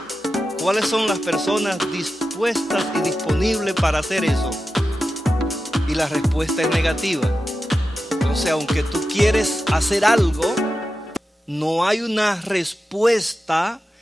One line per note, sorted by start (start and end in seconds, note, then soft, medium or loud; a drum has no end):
0.00 0.32 A3 medium
0.00 0.32 B3 medium
0.00 0.32 C#4 medium
0.00 0.32 G4 loud
0.10 open hi-hat loud
0.10 shaker medium
0.24 0.52 C#4 medium
0.24 0.52 A4 medium
0.24 closed hi-hat medium
0.24 shaker soft
0.34 0.59 A3 loud
0.34 0.59 B3 medium
0.34 0.59 C#4 medium
0.34 0.59 G4 loud
0.34 closed hi-hat medium
0.34 shaker soft
0.50 shaker soft
0.59 open hi-hat loud
0.59 shaker medium
0.74 closed hi-hat medium
0.74 shaker soft
0.83 1.03 C#4 medium
0.83 1.03 A4 medium
0.83 clap loud
0.83 closed hi-hat soft
0.83 shaker soft
0.99 shaker soft
1.08 1.37 D4 medium
1.08 1.37 F#4 loud
1.08 open hi-hat medium
1.08 shaker medium
1.15 closed hi-hat medium
1.23 closed hi-hat medium
1.23 shaker soft
1.32 2.67 A3 medium
1.32 2.67 C#4 medium
1.32 2.67 D4 medium
1.32 2.67 F#4 medium
1.32 closed hi-hat medium
1.32 shaker soft
1.47 1.75 D4 medium
1.47 1.75 F#4 medium
1.57 open hi-hat loud
1.57 shaker medium
1.72 closed hi-hat soft
1.72 shaker soft
1.81 2.11 D4 medium
1.81 2.11 F#4 medium
1.81 clap loud
1.81 closed hi-hat medium
1.81 shaker soft
2.06 open hi-hat medium
2.06 shaker medium
2.21 2.49 C#4 medium
2.21 2.49 E4 medium
2.21 closed hi-hat medium
2.21 shaker soft
2.31 closed hi-hat medium
2.31 shaker soft
2.46 shaker soft
2.55 2.76 C#4 medium
2.55 2.76 E4 medium
2.55 open hi-hat loud
2.55 shaker medium
2.70 2.91 A3 medium
2.70 2.91 C#4 medium
2.70 2.91 D4 medium
2.70 2.91 F#4 medium
2.70 closed hi-hat medium
2.70 shaker soft
2.80 clap loud
2.80 closed hi-hat soft
2.80 shaker soft
2.95 3.27 A3 medium
2.95 3.27 C#4 medium
2.95 3.27 D4 medium
2.95 3.27 F#4 medium
2.95 shaker soft
3.05 open hi-hat medium
3.05 shaker medium
3.12 closed hi-hat medium
3.19 closed hi-hat medium
3.19 shaker soft
3.29 4.25 A3 medium
3.29 4.25 C#4 medium
3.29 4.25 E4 medium
3.29 3.58 F#4 medium
3.29 4.25 F#4 medium
3.29 3.58 A4 loud
3.29 kick loud
3.29 closed hi-hat medium
3.29 shaker soft
3.54 open hi-hat loud
3.54 shaker medium
3.69 closed hi-hat soft
3.69 shaker soft
3.78 kick loud
3.78 clap loud
3.78 closed hi-hat medium
3.78 shaker soft
4.03 open hi-hat loud
4.03 shaker medium
4.18 4.45 A3 medium
4.18 4.45 F#4 medium
4.18 closed hi-hat soft
4.18 shaker soft
4.27 4.52 A3 loud
4.27 4.52 C#4 medium
4.27 4.52 E4 medium
4.27 4.52 F#4 loud
4.27 kick loud
4.27 closed hi-hat medium
4.27 shaker soft
4.43 shaker soft
4.52 open hi-hat loud
4.52 shaker medium
4.67 closed hi-hat medium
4.67 shaker soft
4.76 4.97 E4 medium
4.76 4.97 G4 medium
4.76 kick loud
4.76 clap loud
4.76 closed hi-hat soft
4.76 shaker soft
4.92 shaker soft
5.01 5.31 C#4 medium
5.01 5.31 E4 loud
5.01 open hi-hat medium
5.01 shaker medium
5.09 closed hi-hat medium
5.16 closed hi-hat soft
5.16 shaker soft
5.25 6.60 A3 medium
5.25 6.60 B3 medium
5.25 6.60 D4 medium
5.25 6.60 F#4 medium
5.25 kick loud
5.25 closed hi-hat medium
5.25 shaker soft
5.41 5.68 C#4 medium
5.41 5.68 E4 medium
5.50 open hi-hat loud
5.50 shaker medium
5.65 closed hi-hat medium
5.65 shaker soft
5.75 6.04 C#4 medium
5.75 6.04 E4 medium
5.75 kick loud
5.75 clap loud
5.75 closed hi-hat medium
5.75 shaker soft
6.00 open hi-hat medium
6.00 shaker medium
6.15 6.42 C#4 medium
6.15 6.42 E4 medium
6.15 closed hi-hat medium
6.15 shaker soft
6.24 kick loud
6.24 closed hi-hat medium
6.24 shaker soft
6.40 shaker soft
6.49 6.69 C#4 medium
6.49 6.69 E4 medium
6.49 open hi-hat loud
6.49 shaker medium
6.63 7.20 A3 medium
6.63 7.20 B3 medium
6.63 7.20 D4 medium
6.63 7.20 F#4 loud
6.63 closed hi-hat medium
6.63 shaker soft
6.73 kick loud
6.73 clap loud
6.73 closed hi-hat soft
6.73 shaker soft
6.89 shaker soft
6.98 open hi-hat medium
6.98 shaker medium
7.05 closed hi-hat medium
7.13 closed hi-hat medium
7.13 shaker soft
7.22 8.18 A3 medium
7.22 8.19 B3 medium
7.22 8.19 C#4 medium
7.22 7.52 G4 medium
7.22 8.19 G4 medium
7.22 7.52 B4 loud
7.22 kick loud
7.22 closed hi-hat medium
7.22 shaker soft
7.47 open hi-hat loud
7.47 shaker medium
7.62 closed hi-hat medium
7.62 shaker soft
7.71 kick loud
7.71 clap loud
7.71 closed hi-hat medium
7.71 shaker soft
7.96 open hi-hat medium
7.96 shaker medium
8.11 8.39 C#4 medium
8.11 8.39 A4 medium
8.11 closed hi-hat medium
8.11 shaker soft
8.21 8.45 A3 loud
8.21 8.45 B3 medium
8.21 8.46 C#4 medium
8.21 8.46 G4 loud
8.21 kick loud
8.21 closed hi-hat medium
8.21 shaker soft
8.37 shaker soft
8.46 open hi-hat loud
8.46 shaker medium
8.60 closed hi-hat medium
8.60 shaker soft
8.70 8.90 C#4 medium
8.70 8.90 A4 medium
8.70 kick loud
8.70 clap loud
8.70 closed hi-hat soft
8.70 shaker soft
8.86 shaker soft
8.95 9.24 D4 medium
8.95 9.24 F#4 loud
8.95 open hi-hat medium
8.95 shaker medium
9.02 closed hi-hat medium
9.10 closed hi-hat medium
9.10 shaker soft
9.19 10.53 A3 medium
9.19 10.54 C#4 medium
9.19 10.54 D4 medium
9.19 10.54 F#4 medium
9.19 kick loud
9.19 closed hi-hat medium
9.19 shaker soft
9.34 9.62 D4 medium
9.34 9.62 F#4 loud
9.34 shaker soft
9.44 open hi-hat loud
9.44 shaker medium
9.59 closed hi-hat medium
9.59 shaker soft
9.68 9.98 D4 medium
9.68 9.98 F#4 medium
9.68 kick loud
9.68 clap loud
9.68 closed hi-hat medium
9.68 shaker soft
9.84 shaker soft
9.93 open hi-hat medium
9.93 shaker medium
10.08 10.36 D4 medium
10.08 10.36 F#4 medium
10.08 closed hi-hat medium
10.08 shaker soft
10.18 kick loud
10.18 closed hi-hat medium
10.18 shaker soft
10.33 shaker soft
10.42 10.63 F#4 medium
10.42 10.63 A4 medium
10.42 open hi-hat loud
10.42 shaker medium
10.57 10.67 A3 medium
10.57 10.67 C#4 medium
10.57 10.67 D4 medium
10.57 10.67 F#4 loud
10.57 closed hi-hat medium
10.57 shaker soft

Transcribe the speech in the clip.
cuáles son las personas dispuestas y disponibles para hacer eso. Y la respuesta es negativa. Entonces, aunque tú quieres hacer algo, no hay una respuesta